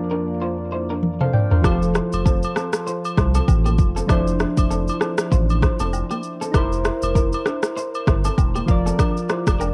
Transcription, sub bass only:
1.64 F1
2.13 F1
3.17 C2
3.48 A1
3.79 F1
4.09 F1
4.57 F1
5.32 A1
5.80 F1
6.54 F1
7.02 F1
8.07 G1
8.38 E1
8.68 F1
9.47 F1

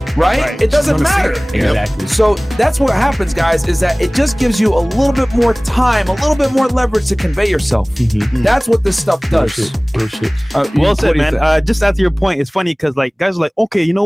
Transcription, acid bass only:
0.08 B2
0.22 C4
0.34 C3
0.47 B3
0.59 C3
0.73 C3
0.84 C3
0.98 C4
1.10 B2
1.23 C4
1.35 C3
1.49 C2
1.61 E3
1.74 C3
1.86 C3
2.00 C3
2.12 B2
2.25 C4
2.37 C3
2.50 B3
2.62 A2
2.76 A2
2.88 A2
3.01 A3
3.13 G#2
3.27 A3
3.39 A2
3.52 A1
3.64 C#3
3.78 A2
3.89 A2
4.03 A2
4.15 G#2
4.28 A3
4.40 A2
4.54 G#3
4.66 A2
4.79 A2
4.91 A2
5.05 A3
5.16 G#2
5.30 A3
5.42 A2
5.55 A1
5.67 C#3
5.81 A2
5.93 A2
6.06 A2
6.18 G#2
6.32 A3
6.44 A2
6.57 G#3

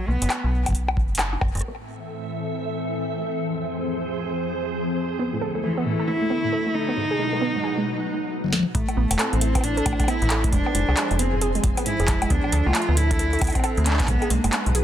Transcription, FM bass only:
0.08 B1
0.22 F#1
0.44 B1
0.97 F#1
1.41 F#1
1.55 F#1
8.75 A1
8.97 A1
9.11 E1
9.33 A1
9.86 A1
10.22 A1
10.53 F1
10.75 F1
10.89 C2
11.11 F1
11.64 F1
12.00 F1
12.30 D2
12.53 D2
12.66 C2
12.89 D2
13.41 D2
13.77 D2
14.08 B1
14.30 B1
14.44 F#1
14.66 B1

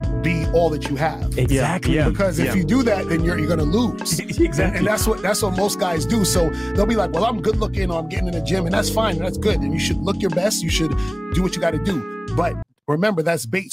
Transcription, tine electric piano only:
0.00 B2 B3
0.05 C#4 E4
0.12 A4
2.38 G3 D4 E4
2.44 A4 A#4
3.14 F#3 C#4
3.21 G#4 D#5
3.28 A3
5.54 F#3 C#4 D#4
5.59 A4 G#5
6.30 B2 B3
6.37 C#4 E4
6.44 A4
7.95 F#5
8.18 E5
8.34 C#5
8.57 B4
8.69 G3 D4 E4
8.75 A4 A#4
9.45 F#3 C#4
9.52 D#4 G#5
9.59 A3

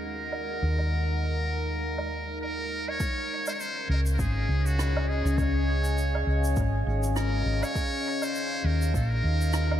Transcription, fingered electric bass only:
Already playing: D#2
0.63 D#2
3.89 C#2
4.19 G#1
4.49 C#2
5.25 C#2
6.27 C#2
6.57 G#1
6.87 G#1
7.46 G#1
8.64 D#2
8.94 A#1
9.24 D#2

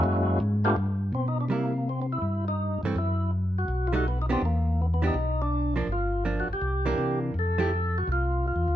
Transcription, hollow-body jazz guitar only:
1.50 G3 A#3 E4
2.85 E3 A3 C4
3.93 G3 A3 D#4
4.29 E3 B3 D4 G4
5.02 E3 B3 D4 G4
5.76 F3 A#3 D4
6.25 F3 A#3 D4
6.86 E3 A#3 D4
7.58 F3 A3 E4 G4

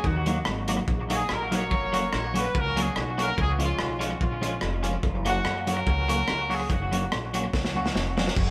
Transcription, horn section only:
0.06 A#3 D#4 F#4
1.14 G#4
1.33 A#4
1.53 F#4 A#4 C#5
2.14 C#5
2.38 B4
2.57 C#4 F#4 A#4
2.80 G#4
3.00 F#4
3.22 A#4
3.41 C#4 F4 G#4
3.63 G#3 C#4 F4
4.04 F#4
4.21 G#3 C#4 F4
5.29 A#3 C#4 F#4
5.69 C#4 F#4 A#4
6.54 G#4
6.71 A#3 C#4 F#4

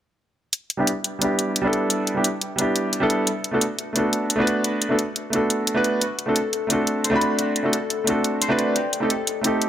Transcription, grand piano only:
0.77 G3 B3 D4 E4 G4
1.19 G3 B3 D4
1.23 E4 G4
1.62 G3 B3 D4
1.66 E4 A4
2.14 G3 B3 D4 E4 G4
2.56 G3 B3 D4
2.60 E4 G4
3.00 G3 B3 D4 E4 A4
3.51 A3 B3 D4 F#4 A4
3.93 A3 B3 D4
3.97 F#4 A4
4.36 A3 B3 D4
4.40 F#4 B4
4.89 A3 B3 D4 F#4 A4
5.30 A3 B3 D4
5.35 F#4 A4
5.75 A3 B3 D4 F#4 B4
6.26 A3 C4 D4 F#4 A4
6.67 A3 C4 D4
6.71 F#4 A4
7.10 A3 C4 D4
7.14 F#4 B5
7.63 A3 C4 D4 F#4 A4
8.04 A3 C4 D4
8.09 F#4 A4
8.49 A3 C4 D4 F#4 B4
9.00 A3 C4 D#4 G4 A4
9.41 A3 C4 D#4
9.46 G4 A4

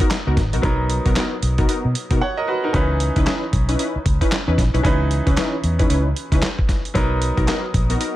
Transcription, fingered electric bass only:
0.27 C#2
0.37 G#1
0.53 A#1
0.63 B1
1.06 B1
1.42 B1
1.85 B2
2.11 B2
2.74 C#2
3.16 C#2
3.53 B1
3.96 muted fingered electric bass stroke
4.06 C#2
4.48 E2
4.58 A#1
4.74 B1
4.85 C#2
5.27 C#2
5.64 E2
5.90 C#2
6.32 C#2
6.95 B1
7.37 B1
7.74 A#1

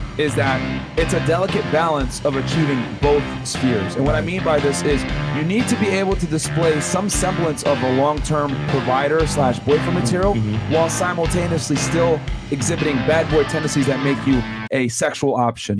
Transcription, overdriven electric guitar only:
0.29 A2
0.47 C3
0.80 muted overdriven electric guitar stroke
0.98 C3
1.31 muted overdriven electric guitar stroke
1.50 F3
2.34 C3
2.53 D3
2.86 muted overdriven electric guitar stroke
3.04 C3
3.38 muted overdriven electric guitar stroke
3.56 F3
4.40 C3
4.59 F3
4.91 C3
5.09 D3
5.42 muted overdriven electric guitar stroke
5.60 G3
6.45 D3
6.63 F3
6.96 muted overdriven electric guitar stroke
7.13 D3
7.47 muted overdriven electric guitar stroke
7.66 G3
8.50 D3
8.69 F3
9.02 muted overdriven electric guitar stroke
9.20 G2
9.53 muted overdriven electric guitar stroke
9.71 C3
10.55 G2
10.73 A2
11.06 muted overdriven electric guitar stroke
11.25 G2
11.58 muted overdriven electric guitar stroke
11.77 C3
12.61 G2
12.79 C3
13.12 G2
13.29 A2
13.63 A2
13.80 D3
14.13 A2
14.32 A3

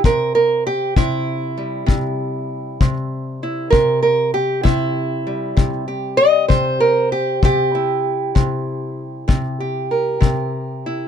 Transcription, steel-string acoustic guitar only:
0.05 C3 A#4
0.35 A#4
0.67 G4
0.97 C3 E4
1.58 G3
1.86 C3
2.81 C3
3.43 E4
3.70 C3 A#4
4.03 A#4
4.34 G4
4.63 C3 E4
5.27 G3
5.57 C3
5.88 G4
6.17 D#5
6.48 C3 C5
6.80 A#4
7.12 G4
7.43 C3 G4
7.75 E4
8.35 C3
9.28 C3
9.60 G4
9.91 A#4
10.21 C3
10.86 E4

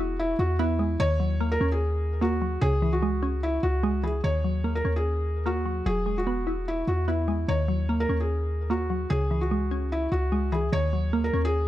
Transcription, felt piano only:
Already playing: F#4
0.19 E4
0.39 F#4
0.59 E4
1.00 C#5
1.52 A#4
1.72 G#4
2.22 F#4
2.61 G#4
2.93 F#4
3.43 E4
3.63 F#4
4.04 G#4
4.24 C#5
4.75 A#4
4.96 G#4
5.46 F#4
5.86 G#4
6.18 F#4
6.68 E4
6.88 F#4
7.08 E4
7.49 C#5
8.00 A#4
8.20 G#4
8.71 F#4
9.10 G#4
9.41 F#4
9.92 E4
10.12 F#4
10.52 G#4
10.73 C#5
11.24 A#4
11.45 G#4

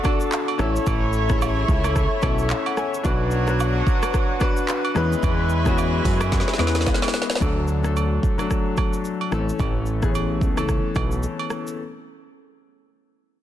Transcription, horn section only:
Already playing: A3 F#4 D5
0.59 A3 E4 C#5
3.05 F#3 D4 C#5
4.96 G#3 E4 B4

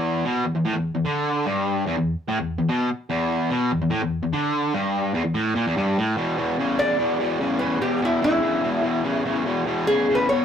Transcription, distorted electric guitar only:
Already playing: E2
0.25 B2
0.45 E2
0.55 E2
0.65 A2
0.73 E2
0.95 E2
1.05 D3
1.46 G2
1.86 E2
1.97 E2
2.28 A2
2.39 E2
2.59 E2
2.69 B2
3.10 E2
3.50 B2
3.71 E2
3.82 E2
3.90 A2
4.02 E2
4.23 E2
4.33 D3
4.74 G2
5.14 E2
5.25 E2
5.34 A2
5.55 A#2
5.67 E2
5.77 G2
5.98 A2
6.17 E2 B2
6.37 E2 B2
6.59 E2 C#3
6.78 E2 C#3
6.99 E2 B2
7.19 E2 B2
7.40 E2 C#3
7.60 E2 C#3
7.80 E2 B2
8.01 E2 B2
8.21 E2 C#3
8.41 E2 C#3
8.63 E2 B2
8.83 E2 B2
9.04 E2 C#3
9.25 E2 C#3
9.45 E2 B2
9.65 E2 B2
9.88 E2 C#3
10.09 E2 C#3
10.31 E2 B2

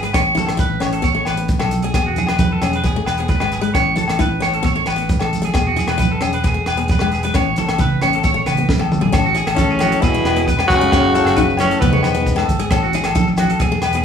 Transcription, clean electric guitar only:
0.04 B4
0.14 C#5
0.37 A4
0.60 B4
0.82 C#5
0.93 A4
1.04 C#5
1.16 C#5
1.27 B4
1.60 A4
1.83 G#4
1.95 G#4
2.06 F#4
2.18 G#4
2.29 B4
2.40 B4
2.52 A4
2.63 G#4
2.75 B4
2.86 G#4
3.06 B4
3.19 G#4
3.29 B4
3.41 B4
3.53 G#4
3.62 B4
3.74 C#5
3.97 A4
4.10 A4
4.21 B4
4.42 C#5
4.54 A4
4.66 C#5
4.76 C#5
4.88 B4
5.22 A4
5.45 G#4
5.55 G#4
5.67 F#4
5.78 G#4
5.89 B4
6.00 B4
6.11 A4
6.22 G#4
6.34 B4
6.47 G#4
6.67 B4
6.78 G#4
6.91 B4
7.02 B4
7.13 G#4
7.24 B4
7.35 C#5
7.58 A4
7.70 A4
7.80 B4
8.02 C#5
8.15 A4
8.25 C#5
8.36 C#5
8.46 B4
8.79 A4
9.02 G#4
9.14 A4
9.24 F#4
9.36 G#4
9.48 A4
9.59 A4
9.71 G#4
9.81 F#4
9.92 A4
10.04 G#4
10.26 B4
10.37 G#4
10.48 B4
10.58 B4
10.69 G#4
10.81 B4
10.92 C#5
11.15 A4
11.26 A4
11.36 B4
11.60 C#5
11.71 A4
11.81 B4
11.93 C#5
12.04 B4
12.38 A4
12.60 G#4
12.71 A4
12.83 F#4
12.94 G#4
13.06 A4
13.16 A4
13.28 muted clean electric guitar stroke
13.39 F#4
13.50 A4
13.61 G#4
13.84 B4
13.96 G#4

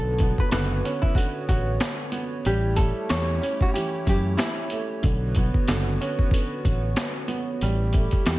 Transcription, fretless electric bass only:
Already playing: B1
0.52 F#1
1.49 A1
2.46 A1
3.10 E2
4.07 F#2
5.04 B1
5.68 F#1
6.65 A1
7.62 A1
8.26 E2

